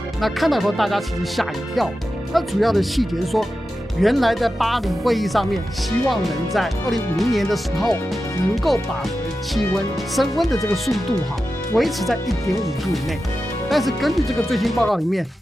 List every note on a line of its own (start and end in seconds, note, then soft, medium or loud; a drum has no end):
0.00 0.10 C#2 medium
0.00 0.10 C#4 medium
0.00 0.10 F4 medium
0.00 0.10 G4 medium
0.00 0.15 C#5 medium
0.13 0.53 D2 medium
0.13 0.83 D3 soft
0.13 1.97 F3 soft
0.13 0.31 A3 medium
0.13 1.98 A3 soft
0.13 1.98 C4 soft
0.13 0.32 D4 soft
0.13 1.77 F4 medium
0.13 0.32 F4 medium
0.13 1.77 A4 medium
0.13 1.77 C5 medium
0.13 0.32 C5 medium
0.13 kick loud
0.13 closed hi-hat medium
0.39 1.03 A3 medium
0.39 1.03 D4 medium
0.39 1.03 F4 medium
0.39 1.04 C5 medium
0.39 closed hi-hat medium
0.60 1.01 A2 medium
0.60 cross-stick loud
0.60 closed hi-hat medium
0.87 closed hi-hat medium
1.07 1.47 F2 medium
1.07 kick loud
1.07 closed hi-hat medium
1.34 closed hi-hat medium
1.54 1.77 D2 medium
1.54 cross-stick loud
1.54 closed hi-hat medium
1.81 1.99 D2 medium
1.81 closed hi-hat medium
2.01 2.42 C2 medium
2.01 2.71 C3 medium
2.01 3.86 E3 soft
2.01 2.19 A#3 medium
2.01 3.86 A#3 soft
2.01 2.19 D4 medium
2.01 3.87 D4 soft
2.01 2.20 E4 medium
2.01 2.20 C5 medium
2.01 kick loud
2.01 closed hi-hat medium
2.27 2.91 A#3 medium
2.27 2.91 D4 medium
2.27 2.92 E4 medium
2.27 2.92 C5 medium
2.27 closed hi-hat medium
2.48 2.89 D2 medium
2.48 cross-stick medium
2.48 closed hi-hat medium
2.75 closed hi-hat medium
2.95 3.36 A#1 medium
2.95 kick medium
2.95 closed hi-hat medium
3.21 3.43 A#4 soft
3.21 3.42 E5 medium
3.21 closed hi-hat medium
3.42 3.65 D#1 medium
3.42 3.68 A4 medium
3.42 3.68 D5 medium
3.42 cross-stick loud
3.42 closed hi-hat medium
3.69 3.87 E1 medium
3.69 4.14 G4 soft
3.69 3.89 C5 medium
3.69 closed hi-hat medium
3.89 4.30 F1 loud
3.89 4.59 G3 soft
3.89 4.07 A#3 medium
3.89 4.59 A#3 soft
3.89 4.08 D#4 medium
3.89 4.60 D#4 medium
3.89 4.08 F4 medium
3.89 4.08 C5 medium
3.89 kick loud
3.89 closed hi-hat medium
4.15 4.79 A#3 medium
4.15 4.79 D#4 medium
4.15 4.80 F4 medium
4.15 4.22 A#4 medium
4.15 closed hi-hat medium
4.23 4.83 C5 medium
4.37 4.77 G1 medium
4.37 cross-stick medium
4.37 closed hi-hat medium
4.63 closed hi-hat medium
4.73 cross-stick soft
4.83 5.24 D#2 medium
4.83 5.53 D#3 medium
4.83 5.16 G3 soft
4.83 5.61 B3 medium
4.83 5.17 B3 soft
4.83 5.17 C#4 soft
4.83 5.61 D#4 medium
4.83 5.61 G4 medium
4.83 5.62 C#5 medium
4.83 kick loud
4.83 snare soft
5.10 5.31 C#5 medium
5.10 high tom medium
5.31 5.54 F#1 medium
5.31 5.75 F#4 medium
5.31 5.75 G4 medium
5.31 5.78 B4 medium
5.31 mid tom medium
5.44 mid tom medium
5.56 5.75 G1 medium
5.56 floor tom medium
5.67 floor tom medium
5.77 6.00 G#1 loud
5.77 6.47 G#2 medium
5.77 6.04 G#3 medium
5.77 6.05 B3 medium
5.77 6.05 D#4 medium
5.77 6.05 F#4 medium
5.77 6.04 F#4 medium
5.77 6.05 A#4 medium
5.77 6.68 B4 loud
5.77 6.05 D#5 loud
5.77 kick loud
5.77 crash loud
6.03 6.22 C#2 medium
6.03 6.68 F#4 medium
6.03 6.68 A#4 medium
6.03 6.72 C#5 loud
6.03 ride medium
6.14 6.30 G#3 medium
6.14 6.30 B3 medium
6.14 6.30 D#4 medium
6.14 6.30 F#4 medium
6.14 6.31 G#4 medium
6.24 6.65 B1 loud
6.24 snare loud
6.24 ride medium
6.37 6.69 G#3 medium
6.37 6.71 B3 medium
6.37 6.71 D#4 medium
6.37 6.71 F#4 medium
6.37 6.72 C#5 medium
6.51 ride medium
6.61 snare soft
6.71 7.11 A#1 loud
6.71 7.40 A#2 medium
6.71 7.48 G#3 medium
6.71 7.48 A#3 medium
6.71 7.49 D4 medium
6.71 7.61 F#4 medium
6.71 7.49 F#4 medium
6.71 7.61 G#4 medium
6.71 7.49 A#4 medium
6.71 7.15 D5 loud
6.71 kick loud
6.71 ride medium
6.98 ride medium
7.18 7.40 G#1 loud
7.18 7.43 A#4 loud
7.18 snare loud
7.18 ride medium
7.44 7.62 D2 loud
7.44 7.64 A#4 medium
7.44 ride medium
7.64 7.87 D#2 loud
7.64 8.33 D#3 medium
7.64 7.91 A#3 medium
7.64 7.91 C#4 medium
7.64 8.10 C#4 medium
7.64 7.92 D#4 medium
7.64 7.92 F#4 medium
7.64 8.10 F#4 medium
7.64 8.09 A#4 loud
7.64 7.92 C#5 medium
7.64 kick loud
7.64 ride medium
7.91 8.09 F#2 loud
7.91 ride medium
8.00 8.16 A#3 medium
8.00 8.16 C#4 medium
8.00 8.16 D#4 medium
8.00 8.17 F#4 medium
8.00 8.17 A#4 medium
8.11 8.52 C#2 loud
8.11 8.58 C#4 medium
8.11 8.58 F#4 medium
8.11 8.55 A#4 loud
8.11 snare loud
8.11 ride medium
8.24 8.90 A#3 medium
8.24 8.90 C#4 medium
8.24 8.90 D#4 medium
8.24 8.90 F#4 medium
8.24 8.90 C#5 medium
8.38 ride medium
8.58 8.98 A#1 loud
8.58 9.48 C#4 medium
8.58 9.05 F#4 medium
8.58 8.83 A#4 loud
8.58 kick loud
8.58 ride medium
8.84 9.05 C#5 loud
8.84 ride medium
9.04 9.27 G#1 loud
9.04 9.49 F#4 medium
9.04 9.51 B4 loud
9.04 snare loud
9.04 ride medium
9.31 9.49 C2 loud
9.31 ride medium
9.50 9.73 C#2 loud
9.50 10.20 C#3 medium
9.50 9.78 B3 medium
9.50 9.78 D#4 medium
9.50 9.78 F4 medium
9.50 9.78 G#4 medium
9.50 9.77 G#4 medium
9.50 10.41 B4 medium
9.50 9.78 C#5 medium
9.50 9.76 D#5 loud
9.50 kick loud
9.50 ride medium
9.77 9.95 D#2 medium
9.77 10.67 F4 medium
9.77 10.44 G#4 medium
9.77 10.45 C#5 loud
9.77 ride medium
9.87 10.03 B3 medium
9.87 10.03 D#4 medium
9.87 10.03 F4 medium
9.87 10.04 G#4 medium
9.87 10.04 C#5 medium
9.98 10.38 B1 loud
9.98 snare loud
9.98 ride medium
10.10 10.76 B3 medium
10.10 10.76 D#4 medium
10.10 10.76 F4 medium
10.10 10.77 G#4 medium
10.10 10.77 C#5 medium
10.24 ride medium
10.44 10.84 G#1 medium
10.44 11.34 G#4 medium
10.44 10.92 B4 medium
10.44 10.92 D#5 loud
10.44 kick loud
10.44 ride medium
10.70 snare soft
10.70 ride medium
10.91 11.31 A#1 medium
10.91 11.36 D#4 medium
10.91 11.35 F4 medium
10.91 11.37 B4 loud
10.91 snare loud
10.91 ride medium
11.17 ride medium
11.37 11.60 F#1 loud
11.37 11.64 B3 medium
11.37 11.64 C#4 medium
11.37 11.65 E4 medium
11.37 11.83 E4 medium
11.37 11.65 F#4 medium
11.37 11.82 B4 loud
11.37 11.65 C#5 medium
11.37 kick loud
11.37 ride medium
11.64 11.82 A#1 medium
11.64 ride medium
11.73 11.89 B3 medium
11.73 11.89 C#4 medium
11.73 11.90 E4 medium
11.73 11.90 F#4 medium
11.73 11.90 C#5 medium
11.84 12.24 B1 medium
11.84 12.28 E4 medium
11.84 12.28 B4 loud
11.84 snare loud
11.84 ride medium
11.97 12.31 B3 medium
11.97 12.29 C#4 medium
11.97 12.31 E4 medium
11.97 12.32 F#4 medium
11.97 12.32 A#5 medium
12.11 ride medium
12.30 12.71 D#2 loud
12.30 13.00 D#3 medium
12.30 13.08 A#3 medium
12.30 13.08 C#4 medium
12.30 12.76 C#4 medium
12.30 13.08 D#4 medium
12.30 12.77 G4 medium
12.30 13.08 G4 medium
12.30 12.57 A#4 loud
12.30 13.08 C#5 medium
12.30 kick loud
12.30 ride medium
12.56 12.78 C#5 medium
12.56 ride medium
12.77 13.00 C#2 medium
12.77 13.21 C#4 medium
12.77 13.21 G4 medium
12.77 13.25 A#4 loud
12.77 snare medium
12.94 snare medium
13.04 13.22 G1 medium
13.09 floor tom loud
13.24 13.47 G#1 loud
13.24 13.94 G#2 medium
13.24 14.89 G#3 medium
13.24 13.51 G#3 medium
13.24 14.89 B3 medium
13.24 13.52 B3 medium
13.24 14.89 C#4 medium
13.24 13.52 C#4 medium
13.24 14.89 F#4 medium
13.24 13.50 F#4 medium
13.24 13.52 F#4 medium
13.24 13.29 G#4 medium
13.24 13.52 A#4 medium
13.24 14.14 B4 medium
13.24 13.49 D#5 loud
13.24 kick loud
13.24 splash medium
13.30 14.89 G#4 medium
13.50 13.69 A#1 medium
13.50 14.19 F#4 medium
13.50 14.40 A#4 medium
13.50 14.18 C#5 loud
13.50 ride medium
13.60 13.76 G#3 medium
13.60 13.76 B3 medium
13.60 13.76 C#4 medium
13.60 13.76 F#4 medium
13.60 13.77 C#5 medium
13.71 14.11 B1 loud
13.71 snare loud
13.71 ride medium
13.83 14.50 G#3 medium
13.83 14.49 B3 medium
13.83 14.50 C#4 medium
13.83 14.50 F#4 medium
13.83 14.50 G#4 medium
13.97 ride medium
14.07 snare soft
14.18 14.58 D#2 medium
14.18 14.65 F#4 medium
14.18 14.65 B4 medium
14.18 14.62 D#5 loud
14.18 kick loud
14.18 ride medium
14.44 ride medium
14.64 14.87 C#2 loud
14.64 14.89 D#4 medium
14.64 14.89 F#4 medium
14.64 14.89 B4 loud
14.64 snare loud
14.64 ride medium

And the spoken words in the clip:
那看到以后，大家其实吓一跳。它主要的细节是说，原来在巴黎会议上面，希望能在二零五零年的时候，能够把所谓气温升温的这个速度哈，维持在一点五度以内。但是根据这个最新报告里面，